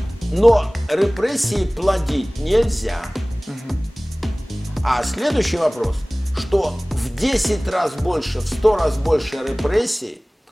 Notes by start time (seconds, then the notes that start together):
Already playing: F1
0.09 closed hi-hat, shaker
0.21 A#1, open hi-hat
0.36 closed hi-hat, shaker
0.48 kick, closed hi-hat, shaker
0.63 snare, closed hi-hat, shaker
0.75 D2, finger snap, open hi-hat
0.90 finger snap, shaker
1.01 kick, snare, closed hi-hat, shaker
1.17 finger snap, closed hi-hat, shaker
1.29 A#2, open hi-hat
1.43 A#2, closed hi-hat, shaker
1.55 D#1, kick, closed hi-hat, shaker
1.70 closed hi-hat, shaker
1.82 A#1, open hi-hat
1.97 shaker
2.09 kick, snare, closed hi-hat, shaker
2.24 closed hi-hat, shaker
2.35 D#1, open hi-hat
2.50 closed hi-hat, shaker
2.62 kick, closed hi-hat, shaker
2.77 closed hi-hat, shaker
2.89 finger snap, open hi-hat
3.04 D#1, finger snap, shaker
3.15 kick, snare, closed hi-hat, shaker
3.31 A#1, closed hi-hat, shaker
3.42 open hi-hat
3.57 closed hi-hat, shaker
3.69 G#1, kick, closed hi-hat, shaker
3.84 closed hi-hat, shaker
3.96 D#1, open hi-hat
4.12 shaker
4.23 kick, snare, closed hi-hat, shaker
4.38 closed hi-hat, shaker
4.50 G#1, open hi-hat
4.65 closed hi-hat, shaker
4.76 kick, closed hi-hat, shaker
4.91 snare, closed hi-hat, shaker
5.03 C2, finger snap, open hi-hat
5.18 finger snap, shaker
5.30 kick, snare, closed hi-hat, shaker
5.45 D#2, finger snap, closed hi-hat, shaker
5.57 open hi-hat
5.72 closed hi-hat, shaker
5.84 F1, kick, closed hi-hat, shaker
5.99 closed hi-hat, shaker
6.11 C2, open hi-hat
6.26 shaker
6.37 kick, snare, closed hi-hat, shaker
6.52 closed hi-hat, shaker
6.64 F1, open hi-hat
6.79 closed hi-hat, shaker
6.91 kick, closed hi-hat, shaker
7.06 closed hi-hat, shaker
7.18 finger snap, open hi-hat
7.33 F1, finger snap, shaker
7.44 kick, snare, closed hi-hat, shaker
7.59 C2, closed hi-hat, shaker
7.71 open hi-hat
7.86 closed hi-hat, shaker
7.98 A#1, kick, closed hi-hat, shaker
8.13 closed hi-hat, shaker
8.25 F1, open hi-hat
8.40 closed hi-hat, shaker
8.52 kick, snare, closed hi-hat, shaker
8.67 closed hi-hat, shaker
8.79 A#1, open hi-hat
8.94 closed hi-hat, shaker
9.05 kick, closed hi-hat, shaker
9.20 snare, closed hi-hat, shaker
9.32 finger snap, open hi-hat
9.47 A#1, finger snap, closed hi-hat, shaker
9.59 kick, snare, closed hi-hat, shaker
9.74 finger snap, closed hi-hat, shaker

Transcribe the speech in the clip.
Но репрессии плодить нельзя. Угу. А следующий вопрос, что в 10 раз больше, в 100 раз больше репрессий